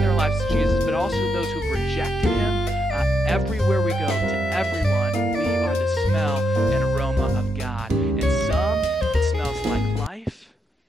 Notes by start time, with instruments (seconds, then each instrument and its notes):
Already playing: upright bass G1, upright piano G3 C4 F4 A#4, soprano saxophone G4
0.19 soprano saxophone D5, cross-stick, closed hi-hat
0.38 soprano saxophone C5, open hi-hat
0.49 upright bass F1, upright piano F3 A#3 E4 A4, open hi-hat
0.69 kick
0.80 upright bass C#2, closed hi-hat
1.00 open hi-hat
1.11 upright bass G1, soprano saxophone A#4, open hi-hat
1.43 cross-stick, closed hi-hat
1.61 upright bass C#2, soprano saxophone A4, open hi-hat
1.73 upright bass F1, soprano saxophone G4, open hi-hat
2.04 closed hi-hat
2.23 upright bass C#2, upright piano F3 A#3 E4 A4, soprano saxophone F4, kick, ride
2.34 upright bass G1
2.67 soprano saxophone F5, cross-stick, closed hi-hat
2.90 soprano saxophone D5
2.97 upright bass C2, open hi-hat
3.29 upright piano G3 C4 F4 A#4, closed hi-hat
3.47 upright bass C#2, open hi-hat
3.59 upright bass G2, soprano saxophone C5, open hi-hat
3.90 soprano saxophone G5, cross-stick, closed hi-hat
4.08 soprano saxophone E5, snare, ride
4.20 upright bass F2, upright piano G3 C4 F4 A#4
4.52 closed hi-hat
4.62 snare
4.72 snare
4.81 upright bass G2, soprano saxophone D5, open hi-hat
5.13 upright piano A#3 E4 A4 D5, soprano saxophone F5, cross-stick, closed hi-hat
5.32 soprano saxophone D5, muted upright bass stroke, open hi-hat
5.44 upright bass F2, upright piano A#3 E4 A4 D5, open hi-hat
5.67 soprano saxophone C5
5.75 closed hi-hat
5.94 soprano saxophone A#4, open hi-hat
6.04 upright bass G2, open hi-hat
6.09 soprano saxophone C5
6.16 snare
6.26 snare
6.36 cross-stick, closed hi-hat
6.55 upright piano A#3 E4 A4 D5, open hi-hat
6.66 upright bass C2, open hi-hat
6.97 closed hi-hat
7.17 upright piano G3 C4 F4 A#4, kick, open hi-hat
7.28 upright bass G1, open hi-hat
7.60 cross-stick, closed hi-hat
7.78 upright bass A#2, open hi-hat
7.89 upright bass G#2, upright piano D#3 G#3 C#4 G4, ride
8.00 upright bass D#2
8.11 upright bass C#2
8.21 upright bass C#2, soprano saxophone C#5, hi-hat pedal, ride
8.32 upright bass A#1
8.40 upright bass G#1, ride
8.50 upright bass D#2, soprano saxophone D#5, ride
8.82 upright bass E2, hi-hat pedal, ride
9.01 soprano saxophone C5, kick, ride
9.13 upright bass D#2, soprano saxophone A#4, ride
9.34 soprano saxophone G#4
9.43 upright bass A#1, hi-hat pedal, ride
9.55 snare
9.64 upright piano F3 A#3 D#4 G#4, snare, ride
9.74 upright bass G#1
9.95 snare